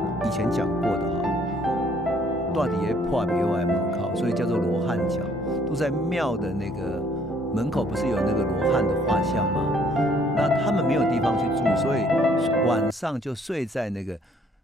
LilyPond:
\new Staff \with { instrumentName = "Grand piano" } { \time 3/4 \key c \major \tempo 4 = 139 << { r8 d''4. f''4 | a''4 g''4 e''4 | r8 a'4. c''4 | e''4. d''8 b'4 |
c''2.~ | c''2~ c''8 r8 | r8 c''8 d''4 \tuplet 3/2 { c''16 b'16 c''4 } | a''4. g''8 f''4 |
\tuplet 3/2 { e''16 f''16 e''4~ } e''8 f''8 g''4 | e''4 \tuplet 3/2 { e''16 d''16 e''4 } c''4 | } \\ { b,,4 <f d' g'>4 <f d' g'>4 | c,4 <e c' g'>4 <e c' g'>4 | f,4 <f c' f'>4 <f c' f'>4 | g,4 <f b a'>4 <f b a'>4 |
c,4 <e c' g'>4 <e c' g'>4 | c,4 <e c' g'>4 <e c' g'>4 | <c,, c,>4 <e c' g'>4 <e c' g'>4 | <b,,, b,,>4 <d d' g'>4 <d d' g'>4 |
<c,, c,>4 <e c' e'>4 <e c' e'>4 | <g,, g,>4 <e c' e'>4 <e c' e'>4 | } >> }